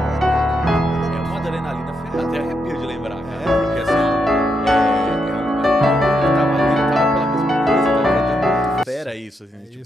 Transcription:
0.00 0.66 D1 medium
0.00 0.66 D2 medium
0.00 0.66 F#3 medium
0.00 0.66 B3 medium
0.00 0.67 D4 medium
0.00 0.19 B4 medium
0.00 0.19 F#5 medium
0.00 0.22 B5 medium
0.21 0.66 F#4 medium
0.21 0.69 F#5 medium
0.63 3.44 E1 medium
0.63 3.42 E2 medium
0.67 3.00 G#4 medium
0.67 3.00 E5 medium
0.67 3.04 G#5 medium
2.14 3.46 E3 soft
2.14 3.46 B3 medium
3.46 5.78 A1 medium
3.46 3.86 E4 medium
3.46 3.88 C#5 medium
3.88 4.25 E3 soft
3.88 4.26 C#4 soft
3.88 4.26 F#4 medium
3.88 4.28 D5 medium
4.27 4.65 A3 soft
4.27 4.65 C#4 soft
4.27 4.65 G#4 medium
4.27 4.67 E5 medium
4.67 5.04 A3 soft
4.67 5.04 C#4 medium
4.67 5.61 A4 medium
4.67 5.64 F#5 medium
5.08 5.42 E3 soft
5.08 5.42 C#4 soft
5.46 5.80 A3 soft
5.46 5.81 C#4 soft
5.64 5.82 F#4 medium
5.64 5.83 D5 medium
5.81 8.01 C#2 medium
5.81 6.02 A4 medium
5.81 6.02 E5 medium
6.01 6.21 F#4 medium
6.01 6.21 D5 medium
6.21 6.57 E3 soft
6.21 6.57 C#4 medium
6.21 6.57 E4 medium
6.21 6.60 C#5 medium
6.58 6.94 A3 soft
6.58 6.94 C#4 medium
6.58 6.77 F#4 medium
6.58 6.78 D5 medium
6.76 6.95 A4 medium
6.76 6.96 F#5 medium
6.96 7.30 A3 soft
6.96 7.30 C#4 medium
6.96 7.47 A4 medium
6.96 7.50 E5 medium
7.34 7.66 E3 soft
7.34 7.67 C#4 soft
7.49 7.67 A4 medium
7.49 7.68 F#5 medium
7.67 8.03 A3 soft
7.67 8.03 C#4 medium
7.67 7.86 G#4 medium
7.67 7.86 E5 medium
7.86 8.05 E4 medium
7.86 8.05 C#5 medium
8.04 8.83 B1 medium
8.04 8.41 F#4 medium
8.04 8.43 D5 medium
8.42 8.77 F#3 soft
8.42 8.78 F#4 soft
8.42 8.78 G#4 medium
8.42 8.80 E5 medium
8.78 8.83 A4 medium
8.78 8.83 F#5 medium

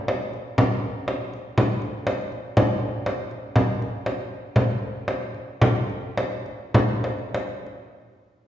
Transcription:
0.08 frame drum medium
0.33 frame drum soft
0.58 frame drum medium
1.08 frame drum medium
1.33 frame drum soft
1.58 frame drum medium
1.82 frame drum soft
2.07 frame drum medium
2.32 frame drum soft
2.57 frame drum medium
3.06 frame drum soft
3.31 frame drum soft
3.56 frame drum medium
3.82 frame drum soft
4.06 frame drum soft
4.56 frame drum medium
5.08 frame drum soft
5.34 frame drum soft
5.62 frame drum medium
5.90 frame drum soft
6.17 frame drum medium
6.46 frame drum soft
6.74 frame drum medium
7.04 frame drum soft
7.35 frame drum soft
7.66 frame drum soft

